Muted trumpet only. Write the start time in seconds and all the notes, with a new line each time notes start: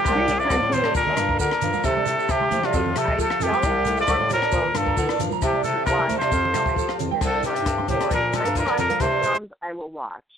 Already playing: G4
0.39 D5
0.73 C5
0.96 A#4
1.40 A#4
1.85 A4
2.31 G4
2.66 F4
2.99 A4
3.21 A4
3.43 G4
4.01 D5
4.33 A#4
4.78 A4
5.45 G4
5.63 A4
5.86 A#4
6.19 C5
7.26 A4
7.46 G4
7.90 G4
8.14 A#4
8.36 A4
8.58 A#4
8.80 A#4
9.01 C5